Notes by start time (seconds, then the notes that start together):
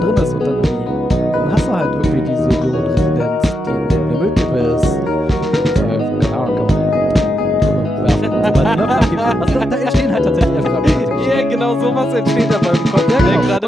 Already playing: A#1 F#3 B3 D#4 B4
0.17 B1 B2 D#3 F#3 B3 D#4 B4, kick, closed hi-hat
0.40 F#3 B3 D#4 G#4 B4
0.52 B1
0.62 F#3 B3 D#4 A#4 B4, kick, snare, closed hi-hat
0.86 C#2 F#3 B3 D#4 B4
1.10 B1 B2 D#3 F#3 B3 D#4 B4 D#5, kick, closed hi-hat
1.33 A#1 F#3 B3 D#4 B4
1.56 F#3 B3 D#4 B4, kick, snare, closed hi-hat
1.80 C#2 F#3 B3 D#4 B4
2.04 D#2 D#3 F#3 D#4 F#4 A#4, kick, closed hi-hat
2.28 D#4 F#4 A#4 D#5
2.38 D#2
2.50 F#3 D#4 E4 F#4 A#4, kick, snare, closed hi-hat
2.62 F#4
2.73 E2 D#4 F#4 A#4 C#5
2.97 D#2 D#3 F#3 D#4 F#4 A#4, kick, closed hi-hat
3.20 D#4 F#4 A#4 D#5
3.43 F#3 D#4 F#4 A#4, kick, snare, closed hi-hat
3.66 C#2 D#4 F#4 A#4 C#5
3.90 D#2 D#3 F#3 D#4 F#4 A#4, kick, closed hi-hat
4.13 D#4 F#4 A#4 C#5
4.25 D#2
4.36 E2 F#3 D#4 F#4 A#4 D#5, kick, snare, closed hi-hat
4.59 D#2 D#4 F#4 A#4 D#5
4.83 C#2 D#3 F#3 D#4 F#4 A#4 C#5, kick, closed hi-hat
5.06 D#2 D#4 F#4 A#4
5.29 F#3 D#4 F#4 A#4, kick, snare
5.42 snare
5.52 F#1 D#4 F#4 A#4 B4, snare
5.65 snare
5.75 G#1 G#2 D#3 G#3 B3 D#4 G#4 C#5, kick, closed hi-hat
5.99 G#3 B3 D#4 G#4 D#5
6.11 G#1
6.22 G#3 B3 D#4 G#4 C#5, kick, snare, closed hi-hat
6.45 A#1 G#3 B3 D#4 G#4 B4
6.69 G#1 G#2 D#3 G#3 B3 D#4 G#4 D#5, kick, closed hi-hat
6.92 F#1 G#3 B3 D#4 G#4
7.15 G#3 B3 D#4 G#4, kick, snare, closed hi-hat
7.38 F#1 G#3 B3 D#4 G#4 D#5
7.61 G#1 G#2 D#3 G#3 B3 D#4 G#4, kick, closed hi-hat
7.85 G#3 B3 D#4 G#4 E5
7.97 G#1
8.08 G#3 B3 D#4 G#4 D#5, kick, snare, closed hi-hat
8.31 A#1 G#3 B3 D#4 G#4
8.54 G#1 G#2 D#3 G#3 B3 D#4 G#4, kick, closed hi-hat
8.78 F#1 G#3 B3 D#4 G#4
9.01 G#3 B3 D#4 G#4, kick, snare, closed hi-hat
9.24 B1 G#3 B3 D#4 G#4
9.47 C#2 C#3 G#3 C#4 E4 G#4, kick, closed hi-hat
9.71 C#4 E4 C#5
9.94 G#3 C#4 E4 G#4, kick, snare, closed hi-hat
10.16 D#2 C#4 E4 G#4 B4
10.40 C#2 C#3 G#3 C#4 E4 G#4, kick, closed hi-hat
10.63 B1 C#4 E4 G#4 B4
10.87 G#3 C#4 E4 G#4, kick, snare, closed hi-hat
11.10 B1 C#4 E4 G#4 C#5
11.31 C#3 G#3 C#4 E4 C#5
11.36 G#4
11.56 C#4 E4 G#4
11.80 G#3 C#4 E4 G#4
12.02 C#4 E4 G#4
12.25 C#3 G#3 C#4 E4 G#4, snare
12.39 snare
12.49 C#4 E4 G#4, snare
12.62 snare
12.72 G#3 C#4 E4 G#4, snare
12.85 snare
12.95 C#4 E4 G#4 B4, snare
13.08 snare
13.19 B1 B2 D#3 F#3 B3 D#4 B4, kick, crash
13.41 F#3 B3 D#4 B4, open hi-hat
13.54 F#1